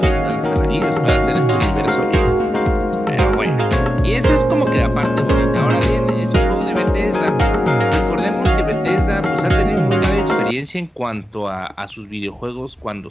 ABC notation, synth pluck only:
X:1
M:4/4
L:1/16
Q:"Swing 16ths" 1/4=114
K:Ebdor
V:1 name="Synth pluck"
[Gdef]4 z4 [Gdef] z2 [Gdef] z4 | [GABcf]4 z4 [GABcf] z2 [GABcf] z4 | [DABc]4 z4 [DABc] z2 [DABc] z4 | [GABef]4 z4 [GABef] z2 [GABef] z4 |
[Gdef]4 z4 [Gdef] z2 [Gdef] z4 |]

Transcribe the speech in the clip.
Los que van a estar ahí, los que van a hacer este universo vivo. Pero bueno. Y eso es como que la parte bonita. Ahora bien, es un juego de Bethesda. Recordemos que Bethesda pues ha tenido muy mala experiencia en cuanto a, sus videojuegos cuando